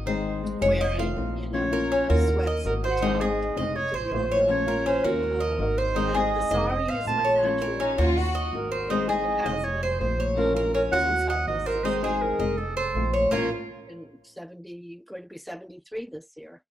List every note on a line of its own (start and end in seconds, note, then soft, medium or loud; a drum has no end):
0.00 0.56 G#1 medium
0.06 0.42 D#3 medium
0.06 0.42 G#3 medium
0.06 0.42 C4 medium
0.06 0.43 D#4 medium
0.06 0.43 G#4 medium
0.06 0.58 C5 medium
0.43 0.61 G#3 medium
0.43 0.61 C4 medium
0.43 0.61 D#4 medium
0.43 0.60 G#4 medium
0.61 1.13 F1 loud
0.61 0.80 G#3 medium
0.61 0.79 C4 medium
0.61 0.80 D#4 medium
0.61 0.79 G#4 medium
0.61 0.80 C#5 medium
0.80 0.99 D#5 medium
0.80 muted nylon-string guitar stroke medium
0.98 1.15 D#3 medium
0.98 1.15 A3 medium
0.98 1.15 C4 medium
0.98 1.16 F4 medium
0.98 1.33 F5 medium
1.16 2.03 A#1 medium
1.16 1.52 D#3 soft
1.16 1.53 A3 soft
1.16 1.53 C4 medium
1.16 1.53 F4 medium
1.53 1.71 F3 medium
1.53 1.71 A#3 medium
1.53 1.71 C#4 medium
1.53 1.70 F4 medium
1.53 2.05 C#5 medium
1.71 2.09 A#3 medium
1.71 2.09 C#4 medium
1.71 2.08 F4 medium
1.71 1.90 A#4 medium
1.92 2.09 C#4 medium
2.09 2.61 D#2 loud
2.09 2.27 A#3 medium
2.09 2.27 C#4 medium
2.09 2.27 F4 medium
2.09 2.45 F#4 medium
2.09 2.61 A#4 medium
2.27 muted nylon-string guitar stroke medium
2.47 2.82 D#5 medium
2.64 3.51 G#1 medium
2.64 3.00 D#3 soft
2.64 3.01 A#3 soft
2.64 3.01 D#4 medium
2.64 3.01 F#4 medium
2.64 2.74 A#4 medium
2.84 3.01 C5 medium
2.84 3.22 C5 loud
3.01 3.19 D#3 medium
3.01 3.19 G#3 medium
3.01 3.19 C4 medium
3.01 3.20 D#4 medium
3.01 3.19 D#4 medium
3.01 3.19 G#4 medium
3.20 3.57 G#3 medium
3.20 3.56 C4 medium
3.20 3.56 D#4 medium
3.20 3.55 G#4 medium
3.20 3.56 G#4 medium
3.20 3.57 D#5 medium
3.56 3.91 F1 medium
3.56 3.75 G#3 medium
3.56 3.74 C4 medium
3.56 3.74 D#4 medium
3.56 3.74 G#4 medium
3.56 3.93 D#5 medium
3.56 3.78 D#5 medium
3.75 3.97 C#5 loud
3.75 muted nylon-string guitar stroke medium
3.93 4.10 A1 medium
3.93 4.29 C5 medium
3.93 4.13 C5 medium
4.12 4.98 A#1 medium
4.12 4.47 D#3 medium
4.12 4.48 A3 medium
4.12 4.48 C4 medium
4.12 4.48 F4 medium
4.12 4.39 C5 medium
4.32 4.67 C#5 medium
4.48 4.66 F3 medium
4.48 4.66 A#3 medium
4.48 4.67 C#4 medium
4.48 4.65 F4 medium
4.48 4.84 C#5 loud
4.66 5.03 A#3 medium
4.66 5.03 C#4 medium
4.66 5.03 F4 medium
4.66 4.85 A#4 medium
4.86 5.04 C#4 medium
4.86 5.06 C5 medium
5.04 5.55 D#2 loud
5.04 5.22 A#3 medium
5.04 5.22 C#4 medium
5.04 5.22 F4 medium
5.04 5.40 F#4 medium
5.04 5.60 A#4 medium
5.23 muted nylon-string guitar stroke medium
5.40 5.76 D#5 medium
5.59 6.45 G#1 medium
5.59 5.93 D#3 medium
5.59 5.95 A#3 medium
5.59 5.95 D#4 medium
5.59 5.96 F#4 medium
5.59 5.80 A#4 medium
5.78 5.96 C5 medium
5.78 6.18 C5 loud
5.94 6.13 D#3 medium
5.94 6.13 G#3 medium
5.94 6.13 C4 medium
5.94 6.14 D#4 medium
5.94 6.13 D#4 medium
5.94 6.12 G#4 medium
6.14 6.51 G#3 medium
6.14 6.50 C4 medium
6.14 6.50 D#4 medium
6.14 6.49 G#4 medium
6.14 6.50 G#4 medium
6.14 6.70 D#5 loud
6.51 6.85 F1 loud
6.51 6.69 G#3 medium
6.51 6.69 C4 medium
6.51 6.69 D#4 medium
6.51 6.69 G#4 medium
6.51 6.87 D#5 medium
6.69 6.91 D#5 loud
6.69 muted nylon-string guitar stroke medium
6.88 7.05 A1 medium
6.88 7.24 C5 medium
6.88 7.07 F5 loud
7.05 7.92 A#1 medium
7.05 7.42 D#3 medium
7.05 7.42 A3 medium
7.05 7.43 C4 medium
7.05 7.43 F4 medium
7.05 7.33 A5 loud
7.25 7.60 C#5 medium
7.43 7.61 F3 medium
7.43 7.61 A#3 medium
7.43 7.61 C#4 medium
7.43 7.60 F4 medium
7.43 7.95 C#5 medium
7.61 7.98 A#3 medium
7.61 7.98 C#4 medium
7.61 7.97 F4 medium
7.61 7.79 A#4 medium
7.79 7.98 C#4 medium
7.79 7.97 D#4 medium
7.98 8.50 D#2 loud
7.98 8.16 A#3 medium
7.98 8.16 C#4 medium
7.98 8.15 F4 loud
7.98 8.16 F4 medium
7.98 8.34 F#4 medium
8.17 8.44 F#4 loud
8.17 muted nylon-string guitar stroke medium
8.35 8.71 D#5 medium
8.53 9.39 G#1 medium
8.53 8.89 D#3 soft
8.53 8.90 A#3 medium
8.53 8.90 D#4 medium
8.53 8.90 F#4 medium
8.53 8.93 A#4 medium
8.72 8.90 C5 medium
8.90 9.08 D#3 medium
8.90 9.08 G#3 medium
8.90 9.07 C4 medium
8.90 9.08 D#4 medium
8.90 9.07 D#4 medium
8.90 9.06 G#4 medium
8.90 9.11 C5 medium
9.08 9.45 G#3 medium
9.08 9.44 C4 medium
9.08 9.44 D#4 medium
9.08 9.43 G#4 medium
9.08 9.45 G#4 medium
9.08 9.66 D#5 loud
9.44 9.97 F1 medium
9.44 9.63 G#3 medium
9.44 9.62 C4 medium
9.44 9.63 D#4 medium
9.44 9.63 G#4 medium
9.44 9.81 D#5 medium
9.63 9.83 C#5 loud
9.63 muted nylon-string guitar stroke medium
9.83 10.18 C5 medium
9.83 10.00 C5 medium
10.00 10.87 A#1 medium
10.00 10.36 D#3 medium
10.00 10.36 A3 medium
10.00 10.37 C4 medium
10.00 10.36 F4 medium
10.00 10.26 C5 medium
10.20 10.55 C#5 medium
10.36 10.54 F3 medium
10.36 10.55 A#3 medium
10.36 10.54 C#4 medium
10.36 10.53 F4 medium
10.36 10.55 A#4 loud
10.55 10.91 A#3 medium
10.55 10.91 C#4 medium
10.55 10.90 F4 medium
10.55 10.73 A#4 medium
10.55 10.74 A#4 medium
10.74 10.92 C#4 medium
10.74 10.82 A#4 medium
10.92 11.44 D#2 loud
10.92 11.10 A#3 medium
10.92 11.10 C#4 medium
10.92 11.10 F4 medium
10.92 11.29 F#4 medium
10.92 11.27 F#5 loud
11.11 muted nylon-string guitar stroke medium
11.30 11.65 D#5 medium
11.30 11.47 F#5 loud
11.47 12.34 G#1 medium
11.47 11.82 D#3 soft
11.47 11.84 A#3 soft
11.47 11.84 D#4 medium
11.47 11.84 F#4 medium
11.47 11.68 D#5 loud
11.66 11.86 A#4 medium
11.66 11.84 C5 medium
11.84 12.02 D#3 medium
11.84 12.02 G#3 medium
11.84 12.02 C4 medium
11.84 12.02 D#4 medium
11.84 12.03 D#4 medium
11.84 12.02 G#4 medium
11.84 12.03 C5 loud
12.03 12.39 G#3 medium
12.03 12.39 C4 medium
12.03 12.38 D#4 medium
12.03 12.38 G#4 medium
12.03 12.39 G#4 medium
12.03 12.24 C5 medium
12.22 12.59 A#4 medium
12.39 12.91 F1 loud
12.39 12.57 G#3 medium
12.39 12.57 C4 medium
12.39 12.57 D#4 medium
12.39 12.57 G#4 medium
12.39 12.75 D#5 medium
12.57 12.76 A4 medium
12.57 muted nylon-string guitar stroke medium
12.77 13.11 A4 medium
12.77 13.12 C5 medium
12.95 13.27 A#1 medium
12.95 13.31 D#3 medium
12.95 13.31 A3 medium
12.95 13.32 C4 medium
12.95 13.31 F4 medium
13.13 13.31 C#5 medium
13.31 13.49 A#1 medium
13.31 13.46 A#2 medium
13.31 13.47 F3 medium
13.31 13.49 A#3 medium
13.31 13.47 A#3 medium
13.31 13.47 C#4 medium
13.31 13.49 F4 medium
13.31 13.47 F4 medium
13.31 13.49 A#4 medium
13.31 13.49 C#5 medium